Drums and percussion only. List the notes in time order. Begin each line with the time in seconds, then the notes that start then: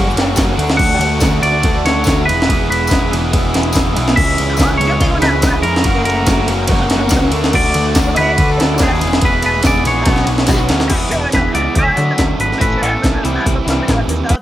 0.17 snare, ride
0.36 kick, snare, ride, tambourine
0.59 ride
0.70 snare
0.79 kick, crash
1.01 ride
1.20 kick, snare, ride, tambourine
1.43 ride
1.63 kick, ride
1.86 snare, ride
2.04 kick, snare, ride, tambourine
2.29 ride
2.42 snare
2.49 kick, ride
2.72 ride
2.87 kick, ride, tambourine
2.92 snare
3.13 ride
3.33 kick, ride
3.54 snare, ride
3.73 kick, snare, ride, tambourine
3.96 ride
4.08 snare
4.17 kick, crash
4.38 ride
4.57 kick, snare, ride, tambourine
4.81 ride
5.01 kick, ride
5.22 snare, ride
5.42 kick, snare, ride, tambourine
5.63 ride
5.76 snare
5.84 kick, ride
6.05 ride
6.26 kick, snare, ride, tambourine
6.48 ride
6.67 kick, ride
6.90 snare, ride
7.09 kick, snare, ride, tambourine
7.32 ride
7.44 snare
7.53 kick, crash
7.74 ride
7.95 kick, snare, ride, tambourine
8.16 ride
8.38 kick, ride
8.60 snare, ride
8.78 kick, snare, ride, tambourine
9.01 ride
9.13 snare
9.21 kick, ride
9.42 ride
9.63 kick, snare, ride, tambourine
9.85 ride
10.06 kick, snare, ride
10.16 snare
10.27 ride
10.38 snare
10.47 kick, snare, ride, tambourine
10.69 snare, ride
10.80 snare
10.90 kick, closed hi-hat, crash
11.11 closed hi-hat
11.32 kick, snare, closed hi-hat
11.55 closed hi-hat
11.75 kick, closed hi-hat
11.97 closed hi-hat
12.18 kick, snare, closed hi-hat
12.40 closed hi-hat
12.52 snare
12.61 kick, closed hi-hat
12.83 closed hi-hat
13.04 kick, snare, closed hi-hat
13.25 closed hi-hat
13.46 kick, closed hi-hat
13.68 snare, closed hi-hat
13.88 kick, snare, closed hi-hat
14.09 closed hi-hat
14.29 kick, closed hi-hat